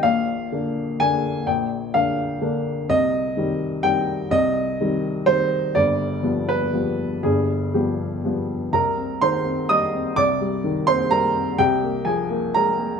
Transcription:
<<
  \new Staff \with { instrumentName = "Upright piano" } { \time 3/4 \key c \minor \tempo 4 = 125 f''2 aes''4 | g''4 f''4 r4 | ees''2 g''4 | ees''2 c''4 |
d''4. b'4. | aes'4 g'4. r8 | <bes' bes''>4 <c'' c'''>4 <ees'' ees'''>4 | <d'' d'''>4. <c'' c'''>8 <bes' bes''>4 |
<g' g''>4 <aes' aes''>4 <bes' bes''>4 | }
  \new Staff \with { instrumentName = "Upright piano" } { \clef bass \time 3/4 \key c \minor <bes,, bes,>4 <d bes d'>4 <d bes d'>4 | <bes,, bes,>4 <d bes d'>4 <d bes d'>4 | <c, c>4 <ees g c'>4 <ees g c'>4 | <c, c>4 <ees g c'>4 <ees g c'>4 |
<g,, g,>4 <f g b>4 <f g b>4 | <g,, g,>4 <f g b>4 <f g b>4 | <c, c>8 c'8 ees8 c'8 g8 c'8 | <c, c>8 g8 ees8 c'8 g8 c'8 |
<c, c>8 bes8 f8 bes8 aes8 bes8 | }
>>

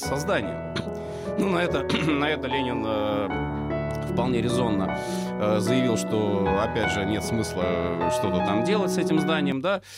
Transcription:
<<
  \new Staff \with { instrumentName = "Grand piano" } { \time 4/4 \key e \mixolydian \tempo 4 = 76 << { fis''8 e''4 d''8 cis''4 a''8. r16 | fis''8 e''4 d''8 fis''4 e''8. r16 | gis''8 fis''4 e''8 a''8 gis''4 fis''8 | } \\ { b'2 fis'2 | a'2 d''2 | b'2 dis''2 | } >> }
  \new Staff \with { instrumentName = "Grand piano" } { \clef bass \time 4/4 \key e \mixolydian e,16 b,16 e16 b,16 gis16 b,16 gis16 b,16 e,16 cis16 e16 cis16 cis'16 cis16 cis'16 cis16 | d,16 a,16 d16 a,16 fis16 a,16 fis16 a,16 b,16 fis16 b16 fis16 d'16 fis16 d'16 fis16 | e,16 b,16 e16 b,16 gis16 b,16 gis16 b,16 b,16 fis16 dis'16 fis16 fis'16 fis16 fis'16 fis16 | }
>>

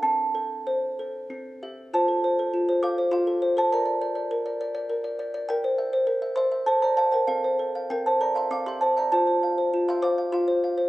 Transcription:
\new Staff \with { instrumentName = "Music box" } { \time 3/4 \key f \major \tempo 4 = 100 << { a''2~ a''8 r8 | <c'' a''>4. <f'' d'''>8 <f'' c'''>8. <c'' a''>16 | <d'' bes''>2~ <d'' bes''>8 r8 | <bes' g''>4. <e'' c'''>8 <c'' a''>16 <d'' bes''>16 <c'' a''>16 <bes' g''>16 |
<a' f''>4 <bes' g''>16 <c'' a''>16 <d'' bes''>16 <e'' c'''>16 <f'' d'''>16 <e'' c'''>16 <c'' a''>16 <d'' bes''>16 | <c'' a''>4~ <c'' a''>16 <e'' c'''>16 <f'' d'''>8 <f'' c'''>4 | } \\ { c'8 a'8 c''8 a'8 c'8 <g' e''>8 | f'16 a'16 c''16 a'16 f'16 c''16 a'16 c''16 f'16 a'16 c''16 a'16 | bes'16 d''16 d''16 d''16 bes'16 d''16 d''16 d''16 bes'16 d''16 d''16 d''16 | r16 c''16 e''16 c''16 bes'16 e''16 c''16 e''16 a'16 c''16 f''16 c''16 |
c'16 c''16 a'16 f''16 c'8 a'16 f''16 c'16 g'8 e''16 | f'16 c''16 f''16 c''16 f'16 f''16 c''16 f''16 f'16 c''16 f''16 c''16 | } >> }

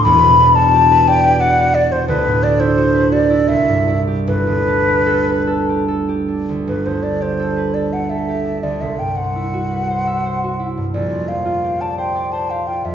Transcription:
<<
  \new Staff \with { instrumentName = "Flute" } { \time 3/4 \key g \major \tempo 4 = 84 b''8. a''8. g''8 fis''8 d''16 c''16 | b'8 d''16 c''8. d''8 e''8. r16 | b'2 r4 | b'16 c''16 d''16 c''8. d''16 fis''16 e''8. d''16 |
e''16 g''16 fis''2~ fis''8 | d''8 f''8. a''16 g''8 a''16 f''16 g''16 e''16 | }
  \new Staff \with { instrumentName = "Harp" } { \time 3/4 \key g \major <e,, e, e' b' e''>16 b,16 d'16 fis'16 g'16 b'16 d''16 b'16 d''16 g'16 fis'16 b,16 | d,16 a,16 d'16 e'16 fis'16 b'16 fis'16 e'16 c,16 g,16 e'16 g'16 | g,,16 d,16 d'16 g'16 a'16 b'16 a'16 g'16 a'16 g'16 d'16 d,16 | g,,16 d,16 d'16 g'16 a'16 b'16 a'16 g'16 a'16 g'16 d'16 d,16 |
c,16 g,16 c'16 e'16 fis'16 b'16 c''16 e''16 c''16 fis'16 e'16 g,16 | bes,,16 f,16 c'16 f'16 g'16 d''16 c''16 d''16 c''16 g'16 f'16 f,16 | }
>>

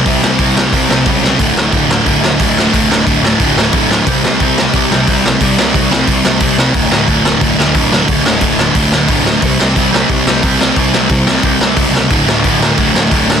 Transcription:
<<
  \new Staff \with { instrumentName = "Distorted electric guitar" } { \clef bass \time 4/4 \key c \lydian \tempo 4 = 179 <c g c'>8 <c g c'>8 <c g c'>8 <c g c'>8 <c g c'>8 <c g c'>8 <c g c'>8 <c g c'>8 | <d, a, d>8 <d, a, d>8 <d, a, d>8 <d, a, d>8 <d, a, d>8 <d, a, d>8 <d, a, d>8 <d, a, d>8 | <d, a, d>8 <d, a, d>8 <d, a, d>8 <d, a, d>8 <d, a, d>8 <d, a, d>8 <d, a, d>8 <d, a, d>8 | <c g c'>8 <c g c'>8 <c g c'>8 <c g c'>8 <c g c'>8 <c g c'>8 <c g c'>8 <c g c'>8 |
<c g c'>8 <c g c'>8 <c g c'>8 <c g c'>8 <c g c'>8 <c g c'>8 <c g c'>8 <c g c'>8 | <d, a, d>8 <d, a, d>8 <d, a, d>8 <d, a, d>8 <d, a, d>8 <d, a, d>8 <d, a, d>8 <d, a, d>8 | <d, a, d>8 <d, a, d>8 <d, a, d>8 <d, a, d>8 <d, a, d>8 <d, a, d>8 <d, a, d>8 <d, a, d>8 | <c g c'>8 <c g c'>8 <c g c'>8 <c g c'>8 <c g c'>8 <c g c'>8 <c g c'>8 <c g c'>8 |
<c g c'>8 <c g c'>8 <c g c'>8 <c g c'>8 <c g c'>8 <c g c'>8 <c g c'>8 <c g c'>8 | <d, a, d>8 <d, a, d>8 <d, a, d>8 <d, a, d>8 <d, a, d>8 <d, a, d>8 <d, a, d>8 <d, a, d>8 | }
  \new Staff \with { instrumentName = "Picked electric bass" } { \clef bass \time 4/4 \key c \lydian c,8 c,8 c,4 c,8 c,8 cis,4 | d,,8 d,,8 d,,4 d,,8 d,,8 d,,4 | d,,8 d,,8 d,,4 d,,8 d,,8 d,,4 | c,8 c,8 c,4 c,8 c,8 c,4 |
c,8 c,8 c,4 c,8 c,8 c,4 | d,,8 d,,8 d,,4 d,,8 d,,8 d,,4 | d,,8 d,,8 d,,4 d,,8 d,,8 d,,4 | c,8 c,8 c,4 c,8 c,8 c,4 |
c,8 c,8 c,4 c,8 c,8 cis,4 | d,,8 d,,8 d,,4 d,,8 d,,8 d,,4 | }
  \new DrumStaff \with { instrumentName = "Drums" } \drummode { \time 4/4 <hho bd>8 sn8 <hho bd>8 sn8 <hho bd>8 sn8 <hho bd>8 sn8 | <hho bd>8 sn8 <hho bd>8 sn8 <hho bd>8 sn8 <hho bd>8 sn8 | <hho bd>8 sn8 <hho bd>8 sn8 <hho bd>8 sn8 <hho bd>8 sn8 | <hho bd>8 sn8 <hho bd>8 sn8 <hho bd>8 sn8 <hho bd>8 sn8 |
<hho bd>8 sn8 <hho bd>8 sn8 <hho bd>8 sn8 <hho bd>8 sn8 | <hho bd>8 sn8 <hho bd>8 sn8 <hho bd>8 sn8 <hho bd>8 sn8 | <hho bd>8 sn8 <hho bd>8 sn8 <hho bd>8 sn8 <hho bd>8 sn8 | <hho bd>8 sn8 <hho bd>8 sn8 <hho bd>8 sn8 <hho bd>8 sn8 |
<hho bd>8 sn8 <hho bd>8 sn8 <hho bd>8 sn8 <hho bd>8 sn8 | <hho bd>8 sn8 <hho bd>8 sn8 <hho bd>8 sn8 <hho bd>8 sn8 | }
>>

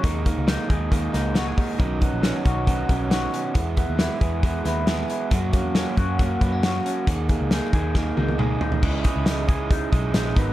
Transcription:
<<
  \new Staff \with { instrumentName = "Clean electric guitar" } { \time 4/4 \key cis \dorian \tempo 4 = 136 dis8 ais8 dis'8 gis'8 ais8 dis'8 fis'16 gis'16 dis'8 | dis8 b8 cis'8 fis'8 b8 cis'8 fis'8 cis'8 | r8 b8 e'8 gis'8 b8 e'8 gis'8 e'8 | fis8 ais8 cis'8 fis'8 ais8 b16 cis'16 fis'8 cis'8 |
dis8 ais8 dis'8 gis'8 ais8 dis'8 gis'8 dis'8 | e8 gis8 dis'8 gis'8 dis'8 gis8 dis'8 b8 | }
  \new Staff \with { instrumentName = "Overdriven electric guitar" } { \time 4/4 \key cis \dorian <dis gis ais dis'>8 <gis ais dis'>8 <dis gis ais dis'>8 <gis ais dis'>8 <dis gis ais dis'>8 <gis ais dis'>8 <dis gis ais dis'>4 | <b, dis fis cis' dis'>8 <fis cis' dis'>8 <b, dis fis cis' dis'>8 <fis cis' dis'>8 <dis fis cis' dis'>8 <fis cis' dis'>8 <b, dis fis cis' dis'>4 | <e gis b e'>8 <gis b e'>8 <e gis b e'>8 <gis b e'>8 <e gis b e'>8 <gis b e'>8 <e gis b e'>4 | <fis ais cis' fis'>8 <ais cis' fis'>8 <fis ais cis' fis'>8 <ais cis' fis'>8 <fis ais cis' fis'>8 <ais cis' fis'>8 <fis ais cis' fis'>4 |
<dis ais dis' gis'>8 <ais dis' gis'>8 <dis ais dis' gis'>8 <ais dis' gis'>8 <dis ais dis' gis'>8 <ais dis' gis'>8 <dis ais dis' gis'>4 | <cis gis cis' e' gis' dis''>8 <cis' e' gis' dis''>8 <cis' e' gis' dis''>8 <cis' e' gis' dis''>4 <cis' e' gis' dis''>8 <cis' e' gis' dis''>8 <gis b dis' ais'>8 | }
  \new Staff \with { instrumentName = "Picked electric bass" } { \clef bass \time 4/4 \key cis \dorian dis,8. cis,8 r16 dis,4 cis,4 r8 | b,,8. ais,,8 r16 b,,4 b,,4 r8 | e,8. dis,8 r16 e,4 dis,4 r8 | fis,8. e,8 r16 fis,4 fis,4 r8 |
dis,8. cis,8 r16 dis,4 cis,4 r8 | cis,8 r16 cis,4.~ cis,16 b,,8 ais,,8 gis,,8 | }
  \new DrumStaff \with { instrumentName = "Drums" } \drummode { \time 4/4 <hh bd>8 <hh bd>8 <hh sn>8 <hh bd>8 <hh bd>8 <hh sn>8 <hh sn>8 <hho bd>8 | <hh bd>8 <hh bd>8 <hh sn>8 <hh bd>8 <hh bd>8 <hh bd>8 <hh sn>8 hh8 | <hh bd>8 <hh bd>8 <hh sn>8 <hh bd>8 <hh bd>8 <hh sn>8 <hh sn>8 hh8 | <hh bd>8 <hh bd>8 <hh sn>8 <hh bd>8 <hh bd>8 <hh bd>8 <hh sn>8 hh8 |
<hh bd>8 <hh bd>8 <hh sn>8 <hh bd>8 <bd sn>8 tommh16 tommh16 toml8 tomfh16 tomfh16 | <cymc bd>8 <hh bd>8 <hh sn>8 <hh bd>8 <hh bd>8 <hh bd>8 <hh sn>8 <hh bd>8 | }
>>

